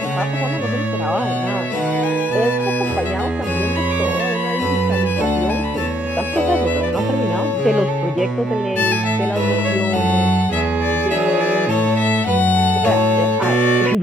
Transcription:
<<
  \new Staff \with { instrumentName = "Violin" } { \time 3/4 \key a \major \tempo 4 = 104 fis''16 d''16 e''8 d''8 cis''8 fis''8 e''8 | fis''8 gis''8 a''8 gis''8. e''16 fis''8 | gis''8 b''16 d'''16 cis'''16 a''16 b''4 a''16 gis''16 | fis''8 gis''16 b''16 a''8 gis''8 fis''8 e''16 d''16 |
cis''2~ cis''8 r8 | a''16 gis''16 e''16 fis''16 e''4 fis''4 | e''8 d''8 e''16 cis''16 d''8 cis''8 e''8 | fis''4 cis''4 d''8. b'16 | }
  \new Staff \with { instrumentName = "Violin" } { \time 3/4 \key a \major cis''2. | b'2 gis'4 | cis''2 b'4 | a'4 cis''4 b'4 |
a'4 gis'8 a'8 b'8 a'8 | a'4 b'8 cis''8 a'4 | gis'2 a'4 | b'8 a'4. fis'4 | }
  \new Staff \with { instrumentName = "Harpsichord" } { \time 3/4 \key a \major <a cis' cis''>2. | <a fis' b'>2 <b e' b'>4 | <cis' gis' b'>2 <cis' fis' a'>4 | <d' fis' a'>4 <cis' e' a'>4 <d' e' gis'>4 |
<cis' e' a'>2. | r4 <cis' e' a'>4 <cis' e' a'>4 | r4 <d' e' gis'>4 <cis' e' a'>4 | r4 <cis' fis' a'>4 <cis' fis' a'>4 | }
  \new Staff \with { instrumentName = "Harpsichord" } { \clef bass \time 3/4 \key a \major cis4 a,4 b,4 | dis4 b,4 e,4 | eis,4 eis4 fis,4 | d,4 e,4 e,4 |
a,4 cis4 b,4 | a,4 gis,4 fis,4 | e,4 e4 a,4 | fis,4 a,4 b,4 | }
  \new Staff \with { instrumentName = "Cello" } { \clef bass \time 3/4 \key a \major cis4 a,4 b,4 | dis4 b,4 e,4 | eis,4 eis4 fis,4 | d,4 e,4 e,4 |
a,4 cis4 b,4 | a,4 gis,4 fis,4 | e,4 e4 a,4 | fis,4 a,4 b,4 | }
>>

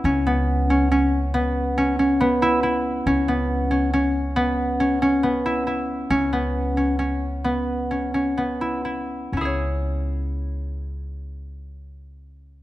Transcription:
<<
  \new Staff \with { instrumentName = "Harp" } { \time 7/4 \key cis \minor \tempo 4 = 137 cis'8 b4 cis'8 cis'4 b4 cis'8 cis'8 b8 e'8 e'4 | cis'8 b4 cis'8 cis'4 b4 cis'8 cis'8 b8 e'8 e'4 | cis'8 b4 cis'8 cis'4 b4 cis'8 cis'8 b8 e'8 e'4 | <cis' e' gis' cis''>1.~ <cis' e' gis' cis''>4 | }
  \new Staff \with { instrumentName = "Upright bass" } { \clef bass \time 7/4 \key cis \minor cis,1.~ cis,4 | cis,1.~ cis,4 | cis,1.~ cis,4 | cis,1.~ cis,4 | }
>>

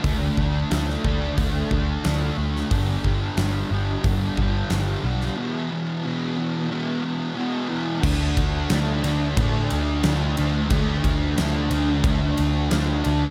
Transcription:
<<
  \new Staff \with { instrumentName = "Distorted electric guitar" } { \clef bass \time 4/4 \key g \lydian \tempo 4 = 90 <d a d'>8 <a d'>8 <d a d'>8 <a d'>8 <d a d'>8 <a d'>8 <d a d'>8 <a d'>8 | <g, d g>8 <d g>8 <g, d g>8 <d g>8 <g, d g>8 <d g>8 <g, d g>8 <d g>8 | <e, b, e>8 <b, e>8 <e, b, e>8 <b, e>8 <e, b, e>8 <b, e>8 <e, b, e>8 <b, e>8 | <d a d'>4 <d a d'>8 <a d'>8 <d a d'>4 <d a d'>8 <a d'>8 |
<d a d'>4 <d a d'>8 <a d'>8 <d a d'>4 <d a d'>8 <a d'>8 | }
  \new Staff \with { instrumentName = "Picked electric bass" } { \clef bass \time 4/4 \key g \lydian d,8 d,8 d,8 d,8 d,8 d,8 d,8 d,8 | g,,8 g,,8 g,,8 g,,8 g,,8 g,,8 g,,8 b,,8 | r1 | d,8 d,8 d,8 d,8 a,8 d,8 d,8 d,8 |
d,8 d,8 d,8 d,8 d,8 d,8 d,8 d,8 | }
  \new DrumStaff \with { instrumentName = "Drums" } \drummode { \time 4/4 <hho bd>8 bd8 <hho sn>16 sn16 bd8 <hho bd>8 bd8 <hho sn>8. sn16 | <hho bd>8 bd8 <hho sn>4 <hho bd>8 bd8 <hho sn>8. sn16 | r4 r4 r4 r4 | <cymc bd>8 <bd cymr>8 <cymr sn>8 <cymr sn>8 <bd cymr>8 cymr8 <cymr sn>8 cymr8 |
<bd cymr>8 <bd cymr>8 <cymr sn>8 cymr8 <bd cymr>8 cymr8 <cymr sn>8 cymr8 | }
>>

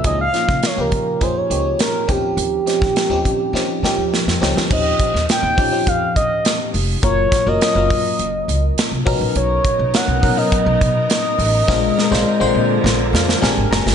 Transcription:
<<
  \new Staff \with { instrumentName = "Analog synth lead" } { \time 4/4 \key ees \mixolydian \tempo 4 = 103 ees''16 f''8. des''16 bes'8. c''16 des''8. bes'8 g'8~ | g'2. r4 | ees''4 g''4 f''8 ees''4 r8 | des''8. ees''2~ ees''8. r8 |
cis''4 fis''8. dis''2~ dis''16~ | dis''2. r4 | }
  \new Staff \with { instrumentName = "FM electric piano" } { \time 4/4 \key ees \mixolydian << { r1 | r1 | r1 | r1 |
r1 | r2 r8 f''8 aes''8 bes''8 | } \\ { <f bes des' ees' aes'>16 r16 <f bes des' ees' f'>8 r16 <f bes des' ees' g'>8 r16 <f bes des' ees' aes'>16 r16 <f bes des' ees' g'>8. r16 <f c' des' ees' g'>8~ | <f c' des' ees' g'>16 r16 <f c' des' ees' g'>8 r16 <f c' des' ees' g'>8 r16 <f c' des' ees' g'>16 r16 <f c' des' ees' g'>8. r16 <f c' des' ees' g'>16 r16 | <f c' des' ees' g'>4 r8 <f c' des' ees' g'>16 <f c' des' ees' g'>4~ <f c' des' ees' g'>16 r4 | <ges bes des' f' bes'>8 r16 <ges bes des' f' bes'>16 r16 <ges bes des' f' bes'>4~ <ges bes des' f' bes'>16 r4 <fis b cis' dis' ais'>8~ |
<fis b cis' dis' ais'>4 r8 <fis b cis' dis' ais'>16 <fis b cis' dis' ais'>4~ <fis b cis' dis' ais'>16 r4 | <aes c' d' f' bes'>8 r16 <aes c' d' f' c''>16 r16 <d aes c' f' c''>4~ <d aes c' f' c''>16 r8 <aes c' d' g' bes'>8. r16 | } >> }
  \new Staff \with { instrumentName = "String section" } { \time 4/4 \key ees \mixolydian r1 | r1 | r1 | r1 |
<b dis' ais'>1 | <d aes>1 | }
  \new Staff \with { instrumentName = "Upright bass" } { \clef bass \time 4/4 \key ees \mixolydian des,8 r16 des16 r16 des,16 des8 f,8 des,8 r8 ees,8 | ees,8 r16 ees16 r16 ees,16 ees8 ees16 r16 ees16 ees,16 r16 f,16 des,16 d,16 | ees,8 r16 ees,16 r16 ees,16 ees8 f,8 ees,8 r8 f,,8 | ges,,8 r16 ges,,16 r16 ges,,16 ges,8 ges,,8 des,8 r16 c,16 b,,16 ais,,16 |
b,,8 r16 b,,16 r16 b,,16 b,8 r16 b,,16 b,8 r8 a,,8 | bes,,8 r16 bes,,16 r16 bes,,16 bes,8 bes,,8 f,8 bes,,16 aes,,16 ges,,16 g,,16 | }
  \new DrumStaff \with { instrumentName = "Drums" } \drummode { \time 4/4 <hh bd>8 <hh sn>16 <bd sn>16 <hh sn>8 <hh bd>8 <hh bd>8 hh8 <hh sn>8 <hh bd>8 | hh8 <hh sn>16 <bd sn>16 <hh sn>8 <hh bd>8 sn8 sn8 sn16 sn16 sn16 sn16 | <cymc bd>8 <hh bd>16 sn16 <hh sn>8 <hho bd>8 <hh bd>8 <hh bd>8 <hh sn>8 hho8 | <hh bd>8 <hh bd sn>8 <hh sn>8 <hho bd>8 hh8 hh8 <hh sn>8 <hho bd>8 |
hh8 <hh bd>8 <hh sn>8 <hho bd>8 <hh bd>8 <hh bd>8 <hh sn>8 hho8 | <bd sn>8 sn16 sn16 r4 sn8 sn16 sn16 sn8 sn16 sn16 | }
>>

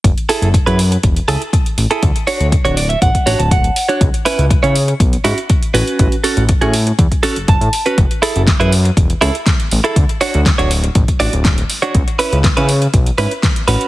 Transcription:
<<
  \new Staff \with { instrumentName = "Clean electric guitar" } { \time 4/4 \key fis \minor \tempo 4 = 121 << { r1 | r4. d''16 e''16 fis''8. a''16 fis''4 | r1 | r2. a''4 |
r1 | r1 | r1 | } \\ { r8 <e' gis' a'>8 r16 <e' gis' b'>16 r4 <e' gis' a'>16 r4 <e' gis' a'>16 | r8 <d' fis' cis''>8 r16 <d' fis' cis''>16 r4 <d' fis' cis''>16 r4 <d' fis' cis''>16 | r8 <cis' e' b'>8 r16 <cis' e' cis''>16 r4 <cis' e' fis'>16 r8. <cis' fis' b'>8~ | <cis' fis' b'>16 r16 <cis' fis' a'>8 r16 <cis' fis' gis'>16 r4 <cis' fis' a'>16 r4 <cis' fis' b'>16 |
r8 <e' gis' a'>8 r16 <e' gis' b'>16 r4 <e' gis' a'>16 r4 <e' gis' a'>16 | r8 <d' fis' cis''>8 r16 <d' fis' cis''>16 r4 <d' fis' d''>16 r4 <d' fis' cis''>16 | r8 <cis' e' b'>8 r16 <cis' e' b'>16 r4 <cis' e' b'>16 r8. <cis' fis' b'>8 | } >> }
  \new Staff \with { instrumentName = "Analog synth bass" } { \clef bass \time 4/4 \key fis \minor fis,,16 r8 fis,,16 r16 fis,8 r16 e,,16 r16 cis,16 r8. a,,16 r16 | d,16 r8 d,16 r16 d,,8 r16 a,,16 r16 a,,16 d,,8 r8. | cis,16 r8 cis,16 r16 cis8 r16 b,,16 r16 gis,16 r8. a,,16 r16 | a,,16 r8 a,,16 r16 a,8 r16 e,16 r8 fis,,16 fis,,16 a,16 r8 |
fis,,16 r8 fis,,16 r16 fis,8 r16 e,,16 r16 cis,16 r8. a,,16 r16 | d,16 r8 d,16 r16 d,,8 r16 a,,16 r16 a,,16 d,,8 r8. | cis,16 r8 cis,16 r16 cis8 r16 b,,16 r16 gis,16 r8. a,,16 r16 | }
  \new DrumStaff \with { instrumentName = "Drums" } \drummode { \time 4/4 <hh bd>16 hh16 hho16 hh16 <hh bd>16 hh16 hho16 hh16 <hh bd>16 hh16 hho16 hh16 <hh bd>16 hh16 hho16 hh16 | <hh bd>16 hh16 hho16 hh16 <hh bd>16 hh16 hho16 hh16 <hh bd>16 <hh bd>16 hho16 hh16 <hh bd>16 hh16 hho16 hh16 | <hh bd>16 hh16 hho16 hh16 <hh bd>16 hh16 hho16 hh16 <hh bd>16 hh16 hho16 hh16 <hh bd>16 hh16 hho16 hh16 | <hh bd>16 hh16 hho16 hh16 <hh bd>16 hh16 hho16 hh16 <hh bd>16 <hh bd>16 hho16 hh16 <hh bd>16 hh16 hho16 hh16 |
<hh bd>16 hh16 hho16 hh16 <hh bd sn>16 hh16 hho16 hh16 <hh bd>16 hh16 hho16 hh16 <hh bd sn>16 hh16 hho16 hh16 | <hh bd>16 hh16 hho16 hh16 <hh bd sn>16 hh16 hho16 hh16 <hh bd>16 <hh bd>16 hho16 hh16 <hh bd sn>16 hh16 hho16 hh16 | <hh bd>16 hh16 hho16 hh16 <hh bd sn>16 hh16 hho16 hh16 <hh bd>16 hh16 hho16 hh16 <hh bd sn>16 hh16 hho16 hh16 | }
>>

